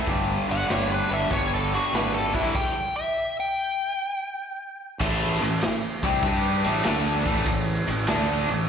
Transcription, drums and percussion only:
0.06 kick loud
0.06 open hi-hat medium
0.49 open hi-hat medium
0.69 snare medium
0.69 open hi-hat medium
1.11 open hi-hat soft
1.31 kick loud
1.31 open hi-hat medium
1.73 open hi-hat soft
1.94 snare loud
1.94 open hi-hat medium
2.35 kick medium
2.35 open hi-hat soft
2.55 kick loud
2.55 crash medium
5.00 kick loud
5.00 crash loud
5.42 ride medium
5.61 snare loud
5.61 ride medium
6.03 kick loud
6.03 ride medium
6.23 kick loud
6.23 ride medium
6.64 ride medium
6.84 snare loud
6.84 ride medium
7.26 kick loud
7.26 ride medium
7.46 kick medium
7.46 ride medium
7.88 ride medium
8.07 snare loud
8.07 ride loud
8.48 ride medium

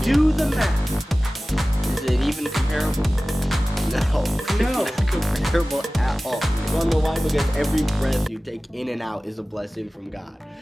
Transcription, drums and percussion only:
0.04 snare soft
0.04 closed hi-hat medium
0.14 kick loud
0.14 ride medium
0.38 open hi-hat loud
0.38 ride medium
0.52 cross-stick medium
0.52 snare soft
0.52 open hi-hat medium
0.62 kick loud
0.62 snare loud
0.62 clap loud
0.62 ride medium
0.76 closed hi-hat soft
0.87 open hi-hat loud
0.87 ride medium
1.01 closed hi-hat medium
1.11 kick loud
1.11 ride medium
1.24 clap soft
1.24 closed hi-hat soft
1.35 snare soft
1.35 open hi-hat loud
1.35 ride medium
1.49 snare soft
1.49 closed hi-hat medium
1.59 kick loud
1.59 snare loud
1.59 clap loud
1.59 ride medium
1.73 closed hi-hat soft
1.84 open hi-hat loud
1.84 ride medium
1.97 cross-stick medium
1.97 closed hi-hat medium
2.08 kick loud
2.08 ride medium
2.21 snare soft
2.32 open hi-hat loud
2.32 ride medium
2.46 cross-stick medium
2.46 open hi-hat medium
2.56 kick loud
2.56 snare loud
2.56 clap loud
2.56 ride medium
2.70 closed hi-hat soft
2.80 open hi-hat loud
2.80 ride medium
2.94 closed hi-hat medium
3.04 kick loud
3.04 ride medium
3.18 cross-stick medium
3.18 closed hi-hat medium
3.29 cross-stick medium
3.29 open hi-hat loud
3.29 ride medium
3.42 snare medium
3.42 closed hi-hat medium
3.52 kick loud
3.52 snare loud
3.52 clap loud
3.52 ride medium
3.66 closed hi-hat soft
3.66 ride soft
3.77 snare loud
3.77 open hi-hat loud
3.77 ride medium
3.91 closed hi-hat medium
4.01 kick loud
4.01 ride medium
4.25 open hi-hat loud
4.25 ride medium
4.39 cross-stick medium
4.39 open hi-hat medium
4.49 kick loud
4.49 snare loud
4.49 clap loud
4.49 ride medium
4.63 closed hi-hat soft
4.74 open hi-hat loud
4.74 ride medium
4.87 closed hi-hat medium
4.98 kick loud
4.98 ride medium
5.11 clap soft
5.11 closed hi-hat medium
5.22 snare soft
5.22 open hi-hat loud
5.22 ride medium
5.36 snare soft
5.36 closed hi-hat medium
5.46 kick loud
5.46 snare loud
5.46 clap loud
5.46 ride medium
5.60 closed hi-hat medium
5.71 open hi-hat loud
5.71 ride medium
5.84 cross-stick medium
5.84 closed hi-hat medium
5.95 kick loud
5.95 ride medium
6.08 snare soft
6.19 open hi-hat loud
6.19 ride medium
6.33 cross-stick medium
6.33 open hi-hat medium
6.43 kick loud
6.43 snare loud
6.43 clap loud
6.43 ride medium
6.57 closed hi-hat soft
6.67 open hi-hat loud
6.67 ride medium
6.81 closed hi-hat medium
6.92 kick loud
6.92 ride medium
7.05 cross-stick medium
7.05 closed hi-hat medium
7.16 cross-stick medium
7.16 open hi-hat loud
7.16 ride medium
7.29 snare soft
7.29 closed hi-hat medium
7.40 kick loud
7.40 snare loud
7.40 clap loud
7.40 ride medium
7.54 closed hi-hat medium
7.54 ride soft
7.64 open hi-hat loud
7.64 ride medium
7.78 snare soft
7.78 closed hi-hat medium
7.88 ride medium
8.02 closed hi-hat soft
8.13 open hi-hat loud
8.13 ride medium

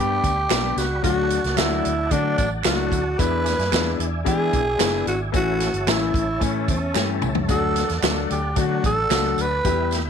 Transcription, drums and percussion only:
0.24 kick medium
0.24 closed hi-hat medium
0.24 tambourine soft
0.50 snare loud
0.50 clap medium
0.50 closed hi-hat loud
0.50 tambourine loud
0.78 snare soft
0.78 closed hi-hat medium
0.78 tambourine medium
1.04 kick loud
1.04 closed hi-hat medium
1.04 tambourine medium
1.30 closed hi-hat medium
1.30 tambourine soft
1.44 snare soft
1.44 closed hi-hat soft
1.57 snare loud
1.57 clap loud
1.57 closed hi-hat medium
1.57 tambourine medium
1.85 closed hi-hat medium
1.85 tambourine soft
2.11 kick medium
2.11 closed hi-hat medium
2.11 tambourine soft
2.38 kick medium
2.38 closed hi-hat medium
2.38 tambourine soft
2.64 snare loud
2.64 clap medium
2.64 closed hi-hat loud
2.64 tambourine medium
2.92 kick medium
2.92 closed hi-hat medium
2.92 tambourine medium
3.19 kick loud
3.19 closed hi-hat medium
3.19 tambourine medium
3.46 snare soft
3.46 closed hi-hat medium
3.46 tambourine soft
3.59 snare soft
3.59 closed hi-hat soft
3.73 snare loud
3.73 clap loud
3.73 closed hi-hat medium
3.73 tambourine loud
4.00 closed hi-hat medium
4.26 kick medium
4.26 closed hi-hat medium
4.26 tambourine soft
4.53 kick medium
4.53 closed hi-hat medium
4.53 tambourine soft
4.80 snare loud
4.80 clap loud
4.80 closed hi-hat loud
4.80 tambourine loud
5.07 closed hi-hat medium
5.07 tambourine medium
5.34 kick loud
5.34 closed hi-hat medium
5.34 tambourine medium
5.60 snare soft
5.60 closed hi-hat medium
5.60 tambourine soft
5.74 closed hi-hat soft
5.87 snare loud
5.87 clap loud
5.87 closed hi-hat medium
5.87 tambourine loud
6.14 kick loud
6.14 closed hi-hat medium
6.41 kick medium
6.41 closed hi-hat medium
6.41 tambourine soft
6.68 kick medium
6.68 closed hi-hat medium
6.68 tambourine soft
6.95 snare medium
6.95 clap medium
6.95 tambourine medium
7.22 mid tom medium
7.22 tambourine medium
7.35 floor tom medium
7.49 kick loud
7.49 closed hi-hat medium
7.49 tambourine medium
7.76 snare soft
7.76 closed hi-hat medium
7.76 tambourine soft
7.89 snare soft
7.89 closed hi-hat medium
8.03 snare loud
8.03 clap loud
8.03 closed hi-hat medium
8.03 tambourine loud
8.30 closed hi-hat medium
8.30 tambourine soft
8.56 kick medium
8.56 closed hi-hat medium
8.56 tambourine soft
8.84 kick medium
8.84 closed hi-hat medium
8.84 tambourine medium
9.11 snare loud
9.11 clap medium
9.11 closed hi-hat medium
9.11 tambourine medium
9.38 closed hi-hat medium
9.38 tambourine medium
9.65 kick loud
9.65 closed hi-hat medium
9.65 tambourine medium
9.91 snare soft
9.91 closed hi-hat medium
9.91 tambourine soft

